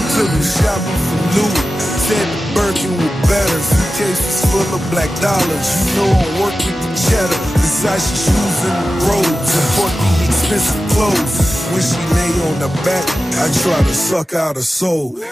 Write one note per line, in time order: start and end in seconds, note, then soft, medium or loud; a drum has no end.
0.00 0.13 E2 medium
0.00 0.15 B2 loud
0.00 0.16 E3 loud
0.00 2.32 A#4 medium
0.00 2.33 C#5 medium
0.00 2.33 F#5 medium
0.14 0.24 F#2 medium
0.14 0.25 C#3 loud
0.14 ride loud
0.26 0.34 F#2 medium
0.26 0.36 C#3 medium
0.35 muted distorted electric guitar stroke medium
0.35 kick medium
0.35 ride medium
0.56 snare loud
0.56 clap medium
0.56 ride loud
0.75 muted distorted electric guitar stroke medium
0.75 ride medium
0.86 0.96 B2 medium
0.86 0.96 F#3 loud
0.96 1.16 E2 medium
0.96 1.17 B2 medium
0.96 1.17 E3 loud
0.96 kick loud
0.96 ride loud
1.17 1.27 F#2 medium
1.17 1.26 C#3 loud
1.17 ride medium
1.26 1.36 A2 medium
1.26 1.37 E3 medium
1.37 1.47 F#2 loud
1.37 1.46 C#3 loud
1.37 snare loud
1.37 clap medium
1.37 ride loud
1.47 1.57 B2 medium
1.47 1.57 F#3 loud
1.57 1.87 F#2 medium
1.57 1.88 C#3 medium
1.57 1.88 F#3 loud
1.57 kick medium
1.57 ride medium
1.78 ride medium
1.88 2.18 E2 medium
1.88 2.18 B2 loud
1.88 2.19 E3 loud
1.97 kick medium
1.97 ride medium
2.17 2.49 A2 loud
2.17 2.49 E3 loud
2.17 2.50 A3 loud
2.17 snare loud
2.17 clap medium
2.17 ride medium
2.38 ride medium
2.49 2.57 F#2 medium
2.49 2.59 C#3 medium
2.58 2.78 F#2 medium
2.58 2.79 C#3 medium
2.58 2.79 F#3 loud
2.58 3.00 A#4 medium
2.58 2.98 C#5 medium
2.58 2.99 F#5 medium
2.58 kick loud
2.58 open hi-hat medium
2.81 2.96 F#2 medium
2.81 2.97 C#3 medium
2.98 3.39 C#3 medium
2.98 3.40 G#3 medium
2.98 3.40 C#4 medium
2.98 3.39 G#4 medium
2.98 3.36 C#5 medium
2.98 3.40 G#5 medium
2.98 snare loud
2.98 clap medium
2.98 open hi-hat medium
3.37 3.69 B2 medium
3.37 3.70 F#3 loud
3.37 3.70 B3 loud
3.37 3.79 A#4 medium
3.37 3.79 C#5 medium
3.37 3.80 F#5 medium
3.37 kick loud
3.37 open hi-hat medium
3.68 3.80 F#2 medium
3.68 3.78 C#3 medium
3.79 4.18 C#3 medium
3.79 4.20 G#3 loud
3.79 4.21 C#4 loud
3.79 4.21 G#4 medium
3.79 4.21 C#5 medium
3.79 4.21 G#5 medium
3.79 snare loud
3.79 clap medium
3.79 open hi-hat medium
4.19 4.60 B2 medium
4.19 4.61 F#3 medium
4.19 4.61 B3 loud
4.19 kick loud
4.19 open hi-hat medium
4.23 4.63 F#4 medium
4.23 4.63 B4 medium
4.23 4.61 F#5 medium
4.59 4.70 F#2 medium
4.59 4.70 C#3 medium
4.59 5.42 A#4 medium
4.59 5.42 C#5 medium
4.59 5.42 F#5 medium
4.59 snare loud
4.59 clap loud
4.59 open hi-hat medium
4.71 4.79 F#2 medium
4.71 4.79 C#3 medium
4.80 4.97 F#2 medium
4.80 4.98 C#3 medium
4.80 clap medium
5.00 5.21 E2 medium
5.00 5.21 B2 medium
5.00 5.22 E3 loud
5.00 kick loud
5.00 open hi-hat medium
5.21 5.31 F#2 medium
5.21 5.32 C#3 medium
5.32 5.43 F#2 medium
5.32 5.41 C#3 medium
5.41 5.82 C3 medium
5.41 5.83 G3 medium
5.41 5.83 C4 loud
5.41 5.84 G4 medium
5.41 5.84 C5 medium
5.41 5.84 G5 medium
5.41 snare loud
5.41 clap loud
5.41 open hi-hat medium
5.81 6.02 B2 medium
5.81 6.03 F#3 loud
5.81 6.04 B3 loud
5.81 kick loud
5.81 open hi-hat medium
5.86 6.25 F#4 medium
5.86 6.25 B4 medium
5.86 6.25 F#5 medium
6.03 6.20 B2 medium
6.03 6.20 F#3 medium
6.21 6.63 F#3 medium
6.21 6.64 C#4 loud
6.21 6.64 F#4 medium
6.21 snare loud
6.21 open hi-hat medium
6.25 6.65 F#4 medium
6.25 6.66 C#5 medium
6.25 6.66 F#5 medium
6.25 clap medium
6.46 clap medium
6.62 6.94 E3 medium
6.62 6.95 B3 medium
6.62 6.95 E4 loud
6.62 7.03 F#4 medium
6.62 7.06 B4 medium
6.62 kick loud
6.62 open hi-hat medium
6.67 7.02 F#5 medium
6.96 7.05 B2 medium
6.96 7.04 F#3 medium
7.03 7.45 F#3 loud
7.03 7.46 C#4 loud
7.03 7.46 F#4 medium
7.03 7.45 C#5 medium
7.03 7.45 F#5 medium
7.03 snare loud
7.03 clap medium
7.03 open hi-hat medium
7.45 7.86 D3 medium
7.45 7.86 A3 medium
7.45 7.87 D4 loud
7.45 7.86 A4 medium
7.45 7.86 D5 medium
7.45 7.87 A5 medium
7.45 kick loud
7.45 open hi-hat medium
7.85 8.06 E3 medium
7.85 8.07 B3 medium
7.85 8.07 E4 medium
7.85 8.67 F#4 medium
7.85 8.67 B4 medium
7.85 8.67 F#5 medium
7.85 snare loud
7.85 clap medium
7.85 open hi-hat medium
8.06 8.16 B2 medium
8.06 8.17 F#3 loud
8.06 kick loud
8.17 8.27 A2 medium
8.17 8.27 E3 loud
8.26 8.37 F#3 medium
8.26 8.38 C#4 loud
8.26 snare medium
8.35 8.47 B2 medium
8.35 8.48 F#3 medium
8.35 snare medium
8.49 8.67 D3 medium
8.49 8.68 A3 loud
8.49 8.69 D4 loud
8.57 high tom medium
8.66 9.08 F3 medium
8.66 9.08 C4 loud
8.66 9.09 F4 loud
8.66 9.10 F4 medium
8.66 9.10 C5 medium
8.66 9.09 F5 medium
8.66 clap medium
8.66 mid tom medium
8.87 floor tom medium
8.98 floor tom medium
9.07 9.28 E2 medium
9.07 9.28 B2 loud
9.07 9.30 E3 medium
9.07 9.51 E4 medium
9.07 9.50 B4 medium
9.07 kick loud
9.07 open hi-hat medium
9.07 splash medium
9.12 9.51 E5 medium
9.29 9.45 E2 medium
9.29 9.46 B2 medium
9.48 9.89 B2 medium
9.48 9.90 F#3 medium
9.48 9.90 B3 medium
9.48 9.91 F#4 medium
9.48 snare loud
9.48 clap medium
9.48 open hi-hat medium
9.53 9.91 B4 medium
9.53 9.92 F#5 medium
9.69 clap medium
9.89 10.20 G#2 medium
9.89 10.21 D#3 medium
9.89 10.21 G#3 medium
9.89 10.32 E4 medium
9.89 10.32 E5 medium
9.89 kick medium
9.89 open hi-hat medium
9.93 10.30 B4 medium
10.21 10.31 E2 medium
10.21 10.28 B2 medium
10.29 10.72 B2 medium
10.29 10.72 F#3 medium
10.29 10.71 B3 loud
10.29 10.72 F#4 medium
10.29 10.72 B4 medium
10.29 10.72 F#5 medium
10.29 snare loud
10.29 clap medium
10.29 open hi-hat medium
10.69 11.11 G#2 medium
10.69 11.12 D#3 loud
10.69 11.12 G#3 loud
10.69 11.12 D#5 medium
10.69 kick loud
10.69 open hi-hat medium
10.73 11.13 D#4 medium
10.73 11.13 G#4 medium
11.09 11.22 E2 medium
11.09 11.22 B2 loud
11.09 11.92 E4 medium
11.09 11.91 B4 medium
11.09 11.92 E5 medium
11.09 snare loud
11.09 clap medium
11.09 open hi-hat medium
11.23 11.33 E2 medium
11.23 11.33 B2 medium
11.34 11.50 E2 medium
11.34 11.50 B2 medium
11.51 11.73 C#3 medium
11.51 11.74 G#3 medium
11.51 11.74 C#4 medium
11.51 kick loud
11.51 open hi-hat medium
11.74 11.82 E2 medium
11.74 11.83 B2 medium
11.84 11.94 E2 medium
11.84 11.94 B2 medium
11.91 12.34 A#2 loud
11.91 12.35 F3 loud
11.91 12.34 F4 medium
11.91 12.34 A#4 medium
11.91 12.34 F5 medium
11.91 snare loud
11.91 clap loud
11.91 open hi-hat medium
11.96 12.35 A#3 loud
12.34 12.54 F#2 medium
12.34 12.55 C#3 loud
12.34 12.55 F#3 loud
12.34 12.76 A#4 medium
12.34 12.75 C#5 medium
12.34 12.75 F#5 medium
12.34 kick loud
12.34 open hi-hat medium
12.56 12.72 F#2 medium
12.56 12.72 C#3 medium
12.75 13.16 C#3 medium
12.75 13.16 G#3 medium
12.75 13.17 C#4 medium
12.75 13.17 G#4 medium
12.75 13.16 C#5 medium
12.75 13.17 G#5 medium
12.75 snare loud
12.75 clap medium
12.75 open hi-hat medium
12.98 clap medium
13.16 13.46 B2 medium
13.16 13.47 F#3 loud
13.16 13.47 B3 loud
13.16 13.58 A#4 medium
13.16 13.54 C#5 medium
13.16 13.58 F#5 medium
13.16 kick loud
13.16 open hi-hat medium
13.48 13.57 F#2 medium
13.48 13.55 C#3 medium
13.55 13.96 C#3 medium
13.55 13.97 G#3 medium
13.55 13.98 C#4 loud
13.55 13.97 G#4 medium
13.55 13.97 C#5 medium
13.55 13.97 G#5 medium
13.55 snare loud
13.55 clap loud
13.55 open hi-hat medium
13.97 14.14 A2 medium
13.97 14.14 E3 loud
13.97 14.14 A3 loud
13.97 14.14 A4 medium
13.97 14.14 E5 medium
13.97 14.14 A5 medium